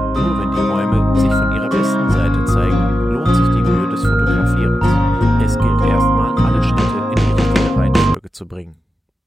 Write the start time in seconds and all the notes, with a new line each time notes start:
Already playing: G#1 G3 C4 D#4 C6
0.14 A#1 C3 G3 C4 D#4 D#6
0.54 C3 G3 C4 D#4 D#6
0.92 G#1
1.15 G3 C4 D#4
1.31 F6
1.71 C3 G3 C4 D#4 C#6
2.09 G#1 A#2 F3 A#3 C#4
2.48 G#1 D#6
2.70 F3 A#3 C#4
3.26 A#1 A#2 F3 A#3 C#4 D#6
3.65 A#2 F3 A#3 C#4
4.03 G#1 F6
4.26 F3 A#3 C#4
4.42 A#1
4.81 G1 A#2 F3 A#3 C#4 A#5
5.21 G#1 G#2 D#3 A#3 C4
5.60 G#1 C6
5.80 D#3 A#3 C4
5.98 C6
6.36 A#1 G#2 D#3 A#3 C4 D#6
6.76 G#2 D#3 A#3 C4, snare
7.16 G#1, snare
7.36 D#3 A#3 C4, snare
7.56 snare
7.76 C2
7.93 G1 D#3 A#3 C4 C6, snare